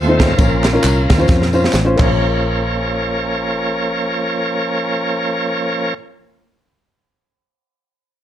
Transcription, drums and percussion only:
0.20 kick, snare, ride bell, tambourine
0.38 kick, ride bell, tambourine
0.64 snare, clap, ride bell, tambourine
0.84 clap, ride bell, tambourine
1.10 kick, snare, ride bell, tambourine
1.28 kick, snare, tambourine
1.42 snare
1.53 tambourine
1.64 snare
1.73 snare, clap, tambourine
1.99 kick, clap, crash

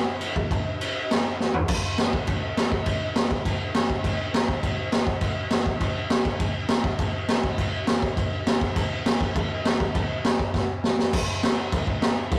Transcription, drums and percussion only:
0.21 crash
0.36 kick
0.51 kick, crash
0.81 crash
1.11 snare, crash
1.40 snare
1.54 floor tom
1.68 kick, crash
1.98 snare, crash
2.13 kick
2.27 kick, crash
2.57 snare, crash
2.72 kick
2.86 kick, crash
3.16 snare, crash
3.31 kick
3.45 kick, crash
3.75 snare, crash
3.90 kick
4.04 kick, crash
4.34 snare, crash
4.48 kick
4.63 kick, crash
4.92 snare, crash
5.07 kick
5.21 kick, crash
5.51 snare, crash
5.66 kick
5.81 kick, crash
6.10 snare, crash
6.25 kick
6.40 kick, crash
6.69 snare, crash
6.84 kick
6.99 kick, crash
7.29 snare, crash
7.44 kick
7.58 kick, crash
7.87 snare, crash
8.02 kick
8.17 kick, crash
8.47 snare, crash
8.61 kick
8.76 kick, crash
9.06 snare, crash
9.21 kick
9.36 kick, crash
9.65 snare, crash
9.80 kick
9.95 kick, crash
10.25 snare, crash
10.39 kick
10.54 kick, snare
10.84 snare
10.99 snare
11.13 kick, crash
11.43 snare, crash
11.72 kick, crash
11.87 kick
12.02 snare, crash
12.32 kick, crash

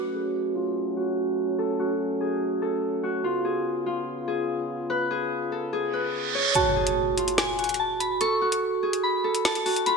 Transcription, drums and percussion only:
6.55 closed hi-hat
6.87 closed hi-hat
7.18 closed hi-hat
7.28 closed hi-hat
7.38 snare
7.59 closed hi-hat
7.64 closed hi-hat
7.69 closed hi-hat
7.74 closed hi-hat
8.00 closed hi-hat
8.21 closed hi-hat
8.52 closed hi-hat
8.93 closed hi-hat
9.35 closed hi-hat
9.45 snare
9.55 closed hi-hat
9.66 open hi-hat
9.76 closed hi-hat
9.86 closed hi-hat

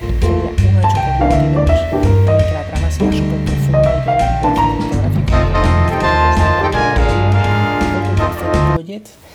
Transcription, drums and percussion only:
0.09 kick
0.21 ride
0.58 hi-hat pedal, ride
0.82 ride
0.95 ride
1.30 hi-hat pedal, ride
1.67 ride
2.03 hi-hat pedal, ride
2.27 ride
2.39 ride
2.76 hi-hat pedal, ride
3.00 ride
3.12 ride
3.47 hi-hat pedal, ride
3.83 ride
4.19 hi-hat pedal, ride
4.43 ride
4.56 ride
4.79 snare
4.92 hi-hat pedal, high tom
5.04 high tom
5.15 mid tom
5.27 kick, crash
5.63 snare, hi-hat pedal, ride
5.87 ride
6.00 ride
6.36 snare, hi-hat pedal, ride
6.72 ride
6.96 kick, crash
7.08 hi-hat pedal
7.32 ride
7.44 ride
7.81 snare, hi-hat pedal, ride
8.05 ride
8.17 ride
8.53 snare, hi-hat pedal, ride

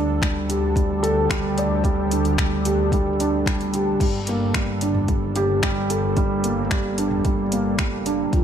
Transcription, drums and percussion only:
0.22 finger snap, kick, closed hi-hat
0.50 closed hi-hat
0.76 kick, closed hi-hat
1.04 closed hi-hat
1.30 finger snap, kick, closed hi-hat
1.58 closed hi-hat
1.84 kick, closed hi-hat
2.11 closed hi-hat
2.25 closed hi-hat
2.38 finger snap, kick, closed hi-hat
2.65 closed hi-hat
2.92 kick, closed hi-hat
3.20 closed hi-hat
3.46 finger snap, kick, closed hi-hat
3.61 closed hi-hat
3.74 closed hi-hat
4.00 kick, closed hi-hat, crash
4.27 closed hi-hat
4.54 finger snap, kick, closed hi-hat
4.81 closed hi-hat
4.95 mid tom
5.08 kick, closed hi-hat
5.36 closed hi-hat
5.63 finger snap, kick, closed hi-hat
5.90 closed hi-hat
6.17 kick, closed hi-hat
6.44 closed hi-hat
6.71 finger snap, kick, closed hi-hat
6.98 closed hi-hat
7.11 mid tom
7.25 kick, closed hi-hat
7.52 closed hi-hat
7.79 finger snap, kick, closed hi-hat
8.06 closed hi-hat
8.33 kick, closed hi-hat

